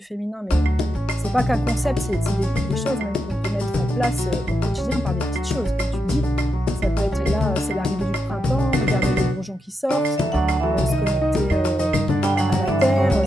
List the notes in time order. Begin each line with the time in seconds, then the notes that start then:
0.51 D2 D3 D4, high bongo, high conga, maracas
0.65 F#3 F#4, high conga, claves
0.79 high bongo, high conga, maracas
0.94 A1 C#4 C#5, high bongo, high conga, maracas
1.09 high bongo, high conga, claves, maracas
1.24 G3 G4, high bongo, high conga, maracas
1.38 B1, high bongo, low bongo, high conga, maracas
1.53 D3 D4, high bongo, high conga, maracas
1.67 high bongo, high conga, claves, maracas
1.82 F#3 F#4, high conga
1.97 high bongo, high conga, maracas
2.12 A1 E3 E4, high bongo, high conga, claves, maracas
2.26 G3 G4, high bongo, high conga, maracas
2.41 C#4 C#5, high bongo, high conga, maracas
2.55 D2, high bongo, low bongo, high conga, claves, maracas
2.70 A3 A4, high bongo, high conga, maracas
2.86 D3 D4, high bongo, high conga, maracas
3.00 F#3 F#4, high conga, claves
3.15 high bongo, high conga, maracas
3.30 A1 C#4 C#5, high bongo, high conga, maracas
3.44 high bongo, high conga, claves, maracas
3.59 G3 G4, high bongo, high conga, maracas
3.74 B1, high bongo, low bongo, high conga, maracas
3.88 D3 D4, high bongo, high conga, maracas
4.03 high bongo, high conga, claves, maracas
4.17 F#3 F#4, high conga, maracas
4.33 high bongo, high conga, maracas
4.47 A1 E3 E4, high bongo, high conga, claves, maracas
4.62 G3 G4, high bongo, high conga, maracas
4.77 C#2 C#4 C#5, high bongo, high conga
4.91 D2, high bongo, low bongo, high conga, claves, maracas
5.06 A3 A4, high bongo, high conga, maracas
5.20 D3 D4, high bongo, maracas
5.35 F#3 F#4, high conga, claves
5.50 high bongo, high conga, maracas
5.64 A1 C#4 C#5, high bongo, high conga, maracas
5.79 high bongo, high conga, claves, maracas
5.93 G3 G4, high bongo, high conga
6.09 B1, high bongo, low bongo, high conga, maracas
6.23 D3 D4, high bongo, high conga, maracas
6.38 high bongo, high conga, claves, maracas
6.53 F#3 F#4, high conga
6.67 high bongo, high conga, maracas
6.82 A1 E3 E4, high bongo, high conga, claves, maracas
6.97 G3 G4, high bongo, high conga, maracas
7.12 C#2 C#4 C#5, high bongo, high conga
7.26 D2, high bongo, low bongo, high conga, claves, maracas
7.41 A3 A4, high bongo, high conga, maracas
7.56 D3 D4, high bongo, high conga, maracas
7.70 F#3 F#4, high conga, claves
7.85 high bongo, high conga, maracas
7.99 A1 C#4 C#5, high bongo, high conga, maracas
8.14 high bongo, high conga, claves, maracas
8.29 G3 G4, high bongo, high conga
8.44 B1, high bongo, low bongo, high conga, maracas
8.58 D3 D4, high bongo, high conga, maracas
8.73 B1 B3 D4 F#4, low bongo, high conga, claves, maracas
8.87 B1 B3 D4 F#4, low bongo, high conga, claves, maracas
9.02 B1 B3 D4 F#4, low bongo, high conga, claves, maracas
9.16 B1 B3 D4 F#4, low bongo, high conga, claves, maracas
9.89 D3 D4 D5, high bongo, high conga, maracas
10.05 high conga, claves, maracas
10.18 E3 F#3 F#4 A4 E5, high bongo, high conga, maracas
10.32 D2 D3 F#3 D4 D5 F#5, high bongo, high conga, maracas
10.48 high bongo, high conga, claves, maracas
10.60 E3 F#3 F#4 A4 E5, high bongo, high conga
10.77 C2, high bongo, low bongo, high conga, maracas
10.89 D#3 D#4 D#5, high bongo, high conga, maracas
11.06 high bongo, high conga, claves, maracas
11.21 D#3 D#4 D#5, high conga
11.35 G3 G4 A#4, high bongo, high conga, maracas
11.50 F2 D#3 D#4 D#5, high bongo, high conga, claves, maracas
11.64 high bongo, high conga, maracas
11.79 D#3 D#4 D#5, high bongo, high conga, maracas
11.93 G2, high bongo, low bongo, high conga, claves, maracas
12.08 D3 D4 D5, high bongo, high conga, maracas
12.22 D3 G3 D4 D5 G5, high bongo, high conga, maracas
12.37 F#3 F#5, high conga, claves, maracas
12.52 F#3 F#4 G4, high bongo, high conga, maracas
12.66 G2 D3 E3 D4 D5 E5, high bongo, high conga, maracas
12.81 high bongo, high conga, claves, maracas
12.96 C#3 F#3 F#4 G4 C#5, high bongo, high conga
13.10 C#2, high bongo, low bongo, high conga, maracas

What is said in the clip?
féminin, mais c'est pas qu'un concept, c'est des, choses même qu'on peut mettre en place au quotidien par des petites choses, comme tu dis. Ça peut être là, c'est l'arrivée du printemps, regarder les bourgeons qui sortent, se connecter à, à, la terre,